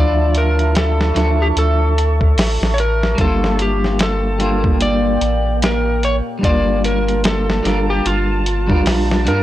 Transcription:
0.00 1.12 D2 loud
0.00 1.10 F3 medium
0.00 1.11 D4 medium
0.00 1.12 E4 medium
0.00 1.14 F4 medium
0.00 0.37 D5 loud
0.00 3.14 E5 medium
0.00 3.14 A5 medium
0.00 3.15 C#6 medium
0.35 0.74 A#4 medium
0.35 closed hi-hat medium
0.59 closed hi-hat soft
0.75 1.43 A4 medium
0.75 snare loud
0.75 closed hi-hat medium
1.01 snare medium
1.14 1.52 D2 medium
1.14 1.92 F3 medium
1.14 1.92 D4 medium
1.14 1.93 E4 medium
1.14 1.94 A4 medium
1.14 snare soft
1.14 closed hi-hat medium
1.42 1.47 G4 medium
1.56 2.37 D2 loud
1.56 2.77 A4 medium
1.56 closed hi-hat medium
1.98 closed hi-hat medium
2.21 kick loud
2.37 2.58 A1 loud
2.37 snare loud
2.37 open hi-hat medium
2.61 3.15 A1 loud
2.61 snare medium
2.74 2.79 C#5 medium
2.78 3.21 A#4 loud
2.78 closed hi-hat medium
3.03 snare medium
3.15 5.18 G1 loud
3.15 4.34 G3 medium
3.15 9.43 A#3 medium
3.15 4.36 D4 medium
3.15 6.40 G5 medium
3.15 kick loud
3.15 closed hi-hat medium
3.20 4.38 A#3 medium
3.20 4.37 F4 medium
3.20 3.61 A4 loud
3.44 snare soft
3.59 3.98 G4 medium
3.59 closed hi-hat medium
3.84 snare soft
3.99 4.78 A4 medium
3.99 snare loud
3.99 closed hi-hat medium
4.38 5.16 G3 medium
4.38 5.18 A#3 medium
4.38 5.17 D4 medium
4.38 5.17 F4 medium
4.38 closed hi-hat medium
4.64 kick loud
4.81 5.58 D5 loud
4.81 closed hi-hat medium
5.21 6.21 A1 medium
5.21 closed hi-hat medium
5.62 6.05 A#4 medium
5.62 snare loud
5.62 closed hi-hat medium
6.03 6.15 C#5 loud
6.03 closed hi-hat medium
6.39 7.58 G3 medium
6.39 7.60 D4 medium
6.43 7.61 G1 loud
6.43 7.62 A#3 medium
6.43 7.61 F4 medium
6.43 6.81 D5 loud
6.43 9.43 A5 medium
6.43 kick loud
6.43 closed hi-hat medium
6.84 7.22 A#4 medium
6.84 closed hi-hat medium
7.08 closed hi-hat soft
7.24 7.90 A4 medium
7.24 snare loud
7.24 closed hi-hat medium
7.50 snare medium
7.63 8.01 G1 medium
7.63 8.41 G3 medium
7.63 8.41 D4 medium
7.63 8.42 F4 medium
7.63 snare soft
7.63 closed hi-hat medium
7.67 8.43 A#4 medium
7.90 8.06 G4 medium
8.05 8.85 G1 loud
8.05 9.31 F4 medium
8.05 closed hi-hat medium
8.46 closed hi-hat medium
8.67 9.21 G3 medium
8.67 9.22 D4 medium
8.67 9.23 F4 medium
8.67 9.23 A#4 loud
8.67 kick medium
8.86 9.28 A#1 medium
8.86 snare loud
8.86 open hi-hat medium
9.11 snare medium
9.25 9.43 G2 medium
9.25 9.43 G3 medium
9.25 9.43 D4 medium
9.25 9.43 F4 medium
9.25 9.43 A#4 medium
9.25 closed hi-hat medium

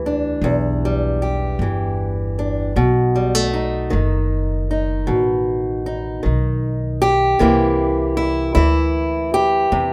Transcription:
0.00 0.38 D2 medium
0.00 0.43 E2 medium
0.00 1.59 E3 medium
0.00 0.82 G3 soft
0.06 2.38 D4 soft
0.42 1.55 B1 medium
0.42 2.76 E2 medium
0.85 2.77 G3 soft
1.22 2.72 G4 soft
1.59 2.72 G1 medium
1.59 2.72 E3 medium
2.39 2.72 D4 soft
2.76 3.88 B1 medium
2.76 3.92 B2 medium
3.16 3.35 G3 soft
3.35 7.40 A3 soft
3.54 4.69 D#4 soft
3.90 5.05 F#1 medium
3.90 6.22 D#3 medium
4.71 5.85 D#4 soft
5.07 6.21 A1 medium
5.07 6.24 B2 medium
5.86 7.36 D#4 soft
6.23 7.38 B1 medium
6.23 7.35 D#3 medium
7.02 8.16 G4 medium
7.39 8.53 C2 medium
7.39 8.56 C3 medium
7.39 8.56 E3 soft
7.39 9.92 A#3 medium
7.39 8.16 E4 medium
8.17 8.53 E4 medium
8.55 9.69 D2 medium
8.55 9.92 E3 medium
8.55 9.33 E4 medium
9.34 9.92 G4 medium
9.72 9.92 E2 medium
9.72 9.92 C3 medium

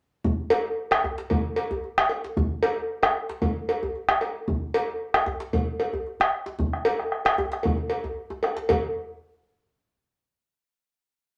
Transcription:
0.24 bombo low medium
0.24 djembe slap soft
0.24 djembe bass medium
0.50 cowbell medium
0.91 bombo rim medium
0.91 cowbell medium
0.91 djembe slap soft
0.91 djembe tone medium
1.04 djembe slap soft
1.04 djembe bass medium
1.18 djembe slap medium
1.30 bombo low medium
1.30 cowbell soft
1.56 cowbell medium
1.71 djembe bass medium
1.84 djembe slap soft
1.98 bombo rim medium
1.98 djembe tone medium
2.09 cowbell soft
2.24 djembe slap medium
2.37 bombo low medium
2.37 djembe slap soft
2.37 djembe bass medium
2.63 cowbell medium
3.03 bombo rim medium
3.03 cowbell soft
3.03 djembe slap soft
3.03 djembe tone medium
3.16 djembe slap soft
3.29 djembe slap medium
3.42 bombo low medium
3.42 cowbell soft
3.69 cowbell medium
3.83 djembe bass medium
3.96 djembe slap soft
4.09 bombo rim medium
4.09 djembe tone medium
4.21 cowbell soft
4.48 bombo low medium
4.48 djembe slap soft
4.48 djembe bass medium
4.74 cowbell medium
5.14 bombo rim medium
5.14 cowbell soft
5.14 djembe slap soft
5.14 djembe tone medium
5.26 djembe slap soft
5.26 djembe bass medium
5.40 djembe slap medium
5.53 bombo low medium
5.53 cowbell soft
5.80 cowbell soft
5.93 djembe bass medium
6.07 djembe slap soft
6.20 bombo rim medium
6.20 djembe tone soft
6.46 djembe slap soft
6.59 bombo low medium
6.59 djembe slap soft
6.59 djembe bass medium
6.73 bombo rim soft
6.85 cowbell medium
6.99 bombo rim soft
7.12 bombo rim soft
7.25 bombo rim medium
7.25 cowbell soft
7.25 djembe tone medium
7.38 bombo rim soft
7.38 djembe bass medium
7.52 bombo rim soft
7.52 djembe slap soft
7.63 bombo low medium
7.63 cowbell soft
7.63 djembe slap soft
7.77 djembe slap soft
7.90 cowbell soft
7.90 djembe slap soft
8.04 djembe slap soft
8.04 djembe bass medium
8.30 djembe slap soft
8.30 djembe tone medium
8.43 bombo rim soft
8.43 cowbell soft
8.57 djembe slap soft
8.69 bombo low medium
8.69 cowbell medium
8.69 djembe bass medium

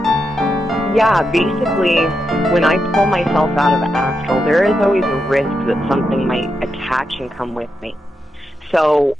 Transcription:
0.04 0.38 D2 soft
0.04 0.38 A5 medium
0.38 0.69 G3 soft
0.38 0.69 A3 soft
0.38 0.69 C#4 soft
0.38 0.71 G5 medium
0.69 1.00 G3 soft
0.69 1.00 A3 soft
0.69 1.00 C#4 soft
0.69 1.02 F5 medium
1.01 1.34 D2 soft
1.01 1.49 E5 medium
1.36 1.64 G3 soft
1.36 1.64 A3 soft
1.36 1.65 C#4 soft
1.66 1.96 G3 soft
1.66 1.96 A3 soft
1.66 1.96 C#4 soft
1.66 1.98 E5 medium
1.97 2.29 D2 soft
1.97 2.29 D5 medium
2.29 2.60 F3 soft
2.29 2.61 A3 soft
2.29 2.61 D4 soft
2.29 2.46 F5 medium
2.45 2.62 E5 medium
2.62 2.94 F3 soft
2.62 2.94 A3 soft
2.62 2.94 D4 soft
2.62 2.96 D5 medium
2.94 3.28 D2 soft
2.94 3.28 G5 medium
3.27 3.60 F3 soft
3.27 3.60 A3 soft
3.27 3.60 D4 soft
3.27 3.62 F5 medium
3.61 3.94 F3 soft
3.61 3.95 A3 soft
3.61 3.95 D4 soft
3.61 3.97 A5 medium
3.95 4.30 D2 soft
3.95 4.30 G5 medium
4.28 4.63 G3 soft
4.28 4.64 A#3 soft
4.28 4.64 D4 soft
4.28 4.66 F5 medium
4.65 5.01 G3 soft
4.65 5.00 A#3 soft
4.65 5.01 D4 soft
4.65 5.03 E5 medium
5.02 5.42 D2 soft
5.02 5.64 D5 medium
5.44 5.85 G3 soft
5.44 5.85 A#3 soft
5.44 5.85 D4 soft
5.69 9.15 D2 soft
5.80 9.15 A2 soft
5.89 9.15 F3 soft
5.89 6.32 G3 soft
5.89 6.33 A#3 soft
5.89 6.13 D4 soft
6.03 9.15 A3 soft
6.14 9.15 D4 soft
6.26 9.15 F4 soft
6.35 9.15 F5 soft

